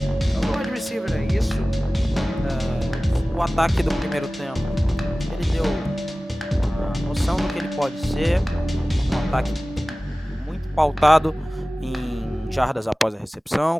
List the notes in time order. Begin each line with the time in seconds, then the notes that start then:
Already playing: F#1 A3 E4 C#5
0.21 kick, open hi-hat
0.32 F#1
0.43 snare, closed hi-hat
0.54 finger snap
0.64 finger snap
0.76 closed hi-hat
0.86 closed hi-hat
1.08 E1, closed hi-hat, low conga
1.29 F#1, kick, closed hi-hat
1.41 closed hi-hat, low conga
1.51 finger snap
1.73 closed hi-hat, high conga
1.95 kick, open hi-hat
2.06 F#1
2.16 snare, closed hi-hat
2.38 E1, high conga
2.50 closed hi-hat
2.60 closed hi-hat
2.81 closed hi-hat, low conga
2.93 finger snap
3.03 E1 G3 D5, kick, closed hi-hat
3.15 closed hi-hat, low conga
3.47 closed hi-hat, high conga
3.69 kick, open hi-hat
3.80 E1
3.90 snare, closed hi-hat
4.02 finger snap
4.12 finger snap
4.24 closed hi-hat
4.34 closed hi-hat
4.55 D1, closed hi-hat, low conga
4.77 E1, kick, closed hi-hat
4.89 closed hi-hat, low conga
4.99 finger snap
5.20 closed hi-hat, high conga
5.43 kick, open hi-hat
5.54 E1
5.64 snare, closed hi-hat
5.85 high conga
5.98 closed hi-hat
6.08 closed hi-hat
6.30 closed hi-hat, low conga
6.41 finger snap
6.51 E1 D4, kick, closed hi-hat
6.63 closed hi-hat, low conga
6.95 closed hi-hat, high conga
7.16 kick, open hi-hat
7.28 E1
7.38 snare, closed hi-hat
7.50 finger snap
7.60 finger snap
7.72 closed hi-hat
7.82 closed hi-hat
8.03 D1, closed hi-hat, low conga
8.25 E1, kick, closed hi-hat
8.37 closed hi-hat, low conga
8.47 finger snap
8.69 closed hi-hat, high conga
8.90 kick, open hi-hat
9.02 E1
9.12 snare, closed hi-hat
9.34 A1, high conga
9.45 closed hi-hat
9.56 closed hi-hat
9.76 closed hi-hat, high conga, low conga
9.89 finger snap
9.99 F#1 A3 F#4 C#5
10.97 finger snap
11.08 finger snap
11.95 finger snap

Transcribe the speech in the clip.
sobre o wide receiver é isso. É, o ataque do primeiro tempo, ele deu a noção do que ele pode ser. Um ataque muito pautado em jardas após a recepção.